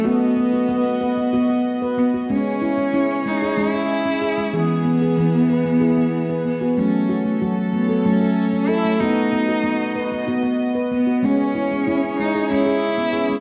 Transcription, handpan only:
X:1
M:7/8
L:1/16
Q:1/4=94
K:Bmix
V:1 name="Handpan"
F2 B, F z2 B B, F B,2 B B, F | G,2 E G, E2 G, G G, G2 C G G, | G2 B, G B,2 B B, G B,2 B B, F | A,2 F A, F2 A, A A, A2 C A A, |
F2 B, F B,2 B B, F B,2 B B, F | G,2 E G, E2 G, G G, G2 B, G G, |]
V:2 name="Handpan"
B,4 B,4 B,6 | C4 C4 C6 | E,4 E,4 E6 | F,4 F,4 F,6 |
B,4 z4 B,6 | C4 C4 C6 |]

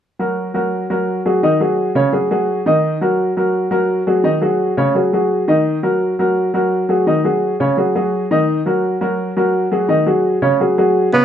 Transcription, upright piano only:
X:1
M:4/4
L:1/8
Q:1/4=170
K:Ebm
V:1 name="Upright piano"
z [G,GB]2 [G,GB]2 [G,GB]2 [G,GA] | [E,Ee] [G,GA]2 [D,Dd] [G,GA] [G,GA]2 [E,Ee]- | [E,Ee] [G,GB]2 [G,GB]2 [G,GB]2 [G,GA] | [E,Ee] [G,GA]2 [D,Dd] [G,GA] [G,GA]2 [E,Ee]- |
[E,Ee] [G,GB]2 [G,GB]2 [G,GB]2 [G,GA] | [E,Ee] [G,GA]2 [D,Dd] [G,GA] [G,GA]2 [E,Ee]- | [E,Ee] [G,GB]2 [G,GB]2 [G,GB]2 [G,GA] | [E,Ee] [G,GA]2 [D,Dd] [G,GA] [G,GA]2 [D,Dd] |]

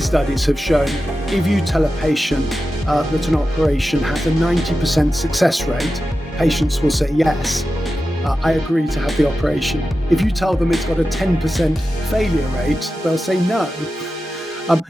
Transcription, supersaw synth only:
X:1
M:4/4
L:1/16
Q:"Swing 16ths" 1/4=146
K:Fm
V:1 name="Supersaw synth"
[EGB]3 [Gg] z2 [EGBdg]4 [EGBdg]3 [EGBdg]3 | z3 [FABeg] z2 [FABeg]4 [FABeg]3 [FABeg]3 | [Aeg]3 F z2 [FABeg]4 [FABeg]3 [FABeg]3 | A3 [FABda] z2 [FABda]4 [FABda]3 [FABda]3 |
A3 [FB] z2 [FABda]4 [FABda]3 [FABda]3 | [FABeg]3 [FABeg] z2 [FABeg]4 [FABeg]3 [FABeg]3 | [FAe]3 z3 [FABeg]4 z [FABea]2 [FABef]2 [FABeg] | [Ag] z [FABeg]12- [FABeg]2- |
[FABeg]16 |]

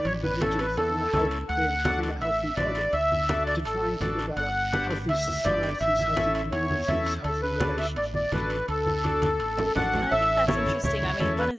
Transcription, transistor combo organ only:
X:1
M:4/4
L:1/8
Q:1/4=167
K:D
V:1 name="Transistor combo organ"
z2 [CEA] z3 [CEA] z | z2 [DFA] z3 [DFB] z | z2 [DFA] z3 [DFA] z | z2 [DGB] z3 [DGB] z |
z2 [CEA] z3 [CEA] z | z2 [DFA] z3 [DFA] z | z2 [DFA] z3 [DFA] z | z2 [CEA] z3 [CEA] z |]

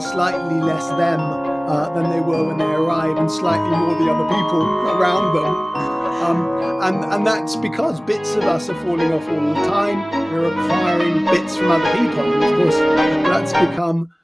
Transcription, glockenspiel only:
X:1
M:2/4
L:1/16
Q:1/4=105
K:Ab
V:1 name="Glockenspiel"
f'2 a2 d'2 d'2 | b6 b2 | a2 c'2 e'2 z2 | [K:G#m] b2 g a b2 c'2 |
^b2 d' c' b2 b2 | a6 g2 | =g6 z2 | z8 |
z8 | z8 | z8 | z8 |]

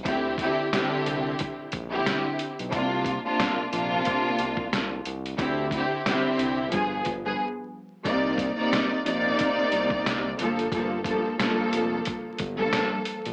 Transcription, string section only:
X:1
M:4/4
L:1/16
Q:"Swing 16ths" 1/4=90
K:Dphr
V:1 name="String section"
[D,C=EG]2 [D,CEG]2 [D,CEG]6 z [D,CEG]4 z | [C,B,DF]3 [C,B,DF]3 [C,B,DF]6- [C,B,DF] z3 | [D,C=EG]2 [D,CEG]2 [D,CEG]4 [G,,F,=B,_A]2 z [G,,F,B,A] z4 | [K:Cm] [C,B,Ed]3 [C,B,Ed]3 [C,B,Ed]6- [C,B,Ed] z [G,,F,B,=A]2 |
[G,,F,B,=A]2 [G,,F,B,A]2 [G,,F,B,A]6 z [G,,F,B,A]4 z |]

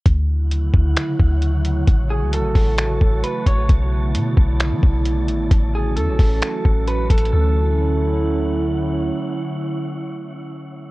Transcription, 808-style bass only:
X:1
M:4/4
L:1/16
Q:1/4=132
K:D
V:1 name="808-style bass" clef=bass
D,,6 D,,2 z2 D,,6 | A,,,3 C,,3/2 A,,,3/2 A,,,4 A,,,2 z2 A,,,2 | B,,,4 B,,2 B,,,3 F, B,,,4 A,,,2 | A,,,4 E,, A,,, A,,,2 z2 A,,,4 A,,,2 |
D,,16 | z16 |]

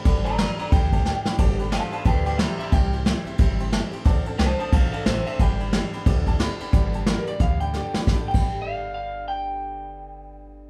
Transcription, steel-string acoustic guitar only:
X:1
M:4/4
L:1/16
Q:"Swing" 1/4=180
K:G
V:1 name="Steel-string acoustic guitar"
[G,,D,G,B,DG]2 [G,B,DG]2 [DG]2 [G,B,DG]2 [G,,D,G,B,DG]2 [G,B,DG]2 [G,B,DG]2 [G,B,DG]2 | [G,,D,G,B,DG]2 [G,B,DG]2 [G,DG]2 [G,B,DG]2 [G,,D,G,B,DG]2 [G,B,DG]2 [G,B,DG]2 [G,B,DG]2 | [C,G,CEG]2 [CEG]2 [G,CEG]2 [CEG]2 [C,G,CEG]2 [CEG]2 [G,CEG]2 [CEG]2 | [D,F,CDA]2 [CDA]2 [F,CDA]2 [CDA]2 [D,F,CDA]2 [CDA]2 [F,CDA]2 [CDA]2 |
[G,,D,G,B,DG]2 [G,B,DG]2 [G,B,DG]2 [G,B,DG]2 [G,,D,G,B,DG]2 [G,B,DG]2 [G,B,DG]2 [G,B,DG]2 | [G,,D,G,B,DG]2 [G,B,DG]2 [G,,D,G,B,DG]2 [G,B,DG]2 [G,B,DG]2 [G,B,DG]2 [G,,D,G,B,DG]2 [G,B,DG]2 | [G,,D,G,B,DG] z2 [G,,D,G,B,DG]12- [G,,D,G,B,DG]- | [G,,D,G,B,DG]16 |]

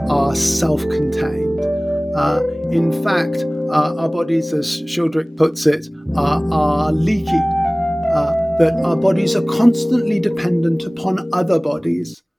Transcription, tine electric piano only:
X:1
M:4/4
L:1/8
Q:"Swing 16ths" 1/4=79
K:Dm
V:1 name="Tine electric piano"
[D,,F,A,CEG]6- [D,,F,A,CEG] [E,B,CDG]- | [E,B,CDG]6- [E,B,CDG] z | [D,,E,F,A,C^FG]6- [D,,E,=F,A,C^FG] [E,B,CDG]- | [E,B,CDG]6- [E,B,CDG] z |]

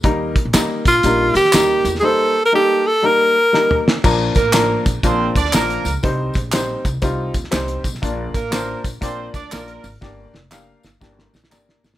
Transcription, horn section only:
X:1
M:4/4
L:1/16
Q:"Swing" 1/4=120
K:Bb
V:1 name="Horn section"
z16 | z16 | z2 [B,B]4 z2 [Cc]2 [Dd]2 [B,B]3 z | z16 |
z2 [B,B]4 z2 [Cc]2 [Dd]2 [B,B]3 z | z16 |]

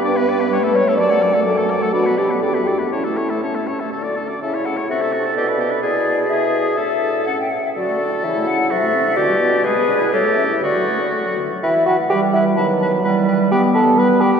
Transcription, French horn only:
X:1
M:2/4
L:1/16
Q:1/4=126
K:D
V:1 name="French horn"
B6 c2 | d4 A4 | F2 G2 A2 G2 | E4 z4 |
D F D F C E C E | =C D C D B, D B, D | E4 E4 | D4 C2 z2 |
F, A, D F E, A, C E | F, A, =C D D, G, B, D | ^G, B, D E =G, A, C E | D, F, A, D A, F, D, F, |
[K:Em] E,4 E,4 | ^D,4 E,4 | G,4 G,4 |]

